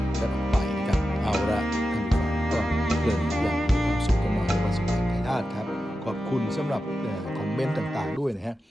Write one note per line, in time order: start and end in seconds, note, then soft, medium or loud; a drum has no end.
0.00 0.69 C2 medium
0.00 0.10 G2 medium
0.00 0.14 C3 medium
0.00 0.12 G3 medium
0.00 0.13 A#3 medium
0.00 0.14 C4 medium
0.00 3.66 C4 medium
0.00 0.14 D#4 medium
0.00 0.15 D#4 medium
0.00 0.15 G4 medium
0.00 0.95 A#4 loud
0.00 2.09 C5 medium
0.00 3.66 G5 medium
0.00 2.09 A#5 medium
0.13 0.34 G3 medium
0.13 1.36 G3 medium
0.13 0.51 A#3 medium
0.13 0.34 A#3 medium
0.13 0.52 C4 medium
0.13 0.52 D#4 medium
0.13 0.33 D#4 medium
0.13 0.52 G4 medium
0.13 0.32 G4 medium
0.13 closed hi-hat medium
0.34 0.74 A#3 soft
0.34 0.73 D#4 soft
0.34 0.72 G4 soft
0.53 0.91 A#3 medium
0.53 0.91 C4 medium
0.53 0.91 D#4 medium
0.53 0.92 G4 medium
0.53 kick medium
0.53 closed hi-hat medium
0.73 0.93 A#3 soft
0.73 0.93 D#4 medium
0.73 0.93 G4 medium
0.93 2.08 D2 medium
0.93 1.32 G3 soft
0.93 1.30 A#3 medium
0.93 1.32 A#3 soft
0.93 1.31 C4 medium
0.93 1.31 D#4 medium
0.93 1.32 D#4 medium
0.93 1.33 G4 medium
0.93 1.31 A#4 medium
0.93 kick medium
0.93 closed hi-hat medium
1.32 1.72 C3 medium
1.32 1.70 G3 medium
1.32 1.70 A#3 medium
1.32 1.71 A#3 medium
1.32 2.12 A#3 medium
1.32 1.70 C4 medium
1.32 1.70 D#4 medium
1.32 1.72 D#4 medium
1.32 1.73 G4 medium
1.32 1.71 A#4 loud
1.32 cross-stick loud
1.32 closed hi-hat medium
1.72 1.92 G3 medium
1.72 2.10 A#3 medium
1.72 1.92 A#3 medium
1.72 2.10 C4 medium
1.72 1.92 D#4 medium
1.72 2.10 D#4 medium
1.72 2.10 G4 medium
1.72 1.90 G4 medium
1.72 closed hi-hat medium
1.92 2.11 A#3 soft
1.92 2.12 D#4 soft
1.92 2.11 G4 soft
2.11 2.67 D#2 medium
2.11 3.26 A#2 medium
2.11 2.31 D#3 medium
2.11 2.32 G3 medium
2.11 2.49 A#3 medium
2.11 2.32 A#3 medium
2.11 3.33 A#3 loud
2.11 2.49 D4 medium
2.11 2.32 D4 medium
2.11 2.50 D#4 medium
2.11 2.30 G4 medium
2.11 2.50 G4 medium
2.11 5.24 D5 medium
2.11 5.24 A#5 medium
2.11 kick medium
2.11 closed hi-hat medium
2.32 2.51 A#3 soft
2.32 2.51 D4 soft
2.32 2.51 G4 soft
2.51 2.71 G3 medium
2.51 2.88 A#3 medium
2.51 2.71 A#3 medium
2.51 2.88 D4 medium
2.51 2.71 D4 medium
2.51 2.89 D#4 medium
2.51 2.89 F4 medium
2.51 2.70 G4 medium
2.51 closed hi-hat medium
2.71 2.89 D#2 medium
2.71 2.90 A#3 soft
2.71 2.90 D4 soft
2.71 2.91 G4 medium
2.90 3.65 D#2 medium
2.90 3.30 D#3 medium
2.90 3.29 G3 medium
2.90 3.27 A#3 medium
2.90 3.30 A#3 medium
2.90 3.28 D4 medium
2.90 3.30 D4 medium
2.90 3.28 D#4 medium
2.90 3.28 G4 medium
2.90 3.31 G4 medium
2.90 cross-stick loud
2.90 closed hi-hat medium
3.10 closed hi-hat soft
3.29 3.68 D#3 medium
3.29 3.50 G3 medium
3.29 3.67 A#3 medium
3.29 3.50 A#3 medium
3.29 3.67 D4 medium
3.29 3.70 D4 medium
3.29 3.50 D4 medium
3.29 3.68 F4 medium
3.29 3.49 G4 medium
3.29 closed hi-hat medium
3.50 3.70 A#3 soft
3.50 3.70 D4 soft
3.50 3.70 G4 soft
3.69 4.06 A#1 medium
3.69 3.89 A#2 medium
3.69 3.90 D3 medium
3.69 3.90 F3 medium
3.69 4.07 A#3 medium
3.69 3.89 A#3 medium
3.69 4.07 D4 medium
3.69 3.89 D4 medium
3.69 4.07 D4 medium
3.69 5.26 F4 medium
3.69 4.07 F4 medium
3.69 4.08 G#4 medium
3.69 3.88 G#4 medium
3.69 5.26 F5 medium
3.69 kick medium
3.69 closed hi-hat medium
3.89 4.08 F3 soft
3.89 4.09 A#3 soft
3.89 4.09 D4 soft
3.89 4.09 G#4 soft
4.08 4.46 G#1 medium
4.08 4.48 F3 soft
4.08 5.24 F3 medium
4.08 4.46 A#3 medium
4.08 4.48 A#3 medium
4.08 4.46 D4 medium
4.08 4.48 D4 medium
4.08 4.47 F4 medium
4.08 4.47 G4 medium
4.08 4.48 G#4 medium
4.08 kick medium
4.08 closed hi-hat medium
4.48 4.85 G1 medium
4.48 4.88 A#2 medium
4.48 4.88 D3 medium
4.48 4.86 F3 medium
4.48 4.85 A#3 medium
4.48 4.87 A#3 medium
4.48 4.86 D4 medium
4.48 4.88 D4 medium
4.48 4.86 F4 medium
4.48 4.86 G#4 medium
4.48 4.88 G#4 medium
4.48 cross-stick loud
4.48 closed hi-hat medium
4.87 5.25 A#1 medium
4.87 5.27 F3 medium
4.87 5.25 A#3 medium
4.87 5.28 A#3 medium
4.87 5.25 D4 medium
4.87 5.28 D4 medium
4.87 5.25 F4 medium
4.87 5.26 G#4 medium
4.87 5.28 G#4 medium
4.87 closed hi-hat medium
5.26 8.16 C2 soft
5.26 8.16 G2 soft
5.26 8.16 D#3 medium
5.26 6.02 G3 medium
5.26 5.64 C4 medium
5.26 8.16 C4 medium
5.26 5.65 D#4 medium
5.26 8.16 G4 medium
5.26 5.65 G4 medium
5.26 8.16 A#4 medium
5.26 5.65 A#4 medium
5.66 6.04 C4 medium
5.66 6.04 D#4 medium
5.66 6.05 G4 medium
5.66 6.05 A#4 medium
6.06 6.82 G3 medium
6.06 6.43 C4 medium
6.06 6.44 D#4 medium
6.06 6.44 G4 soft
6.06 6.44 A#4 medium
6.45 6.83 C4 medium
6.45 6.83 D#4 soft
6.45 6.83 G4 soft
6.45 6.84 A#4 medium
6.85 7.23 G3 medium
6.85 7.22 C4 soft
6.85 7.23 D#4 soft
6.85 7.23 G4 soft
6.85 7.23 A#4 medium
7.24 8.16 D#3 medium
7.24 7.62 C4 soft
7.24 7.62 D#4 soft
7.24 7.62 G4 soft
7.24 7.63 C5 medium
7.63 8.01 C4 medium
7.63 8.01 D#4 medium
7.63 8.02 G4 medium
7.63 8.02 A#4 medium
8.03 8.16 C4 medium
8.03 8.16 D#4 medium
8.03 8.16 G4 medium
8.03 8.16 A#4 medium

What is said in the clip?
กันออกไปนะครับ เอาละท่านผู้ฟังก็เกลิ่นอย่างมีความสุขกันหน่อยในวันสุขแห่งไก่ทาตครับขอบคุณสำหรับคอมเมนต์ต่างๆ ด้วยนะฮะ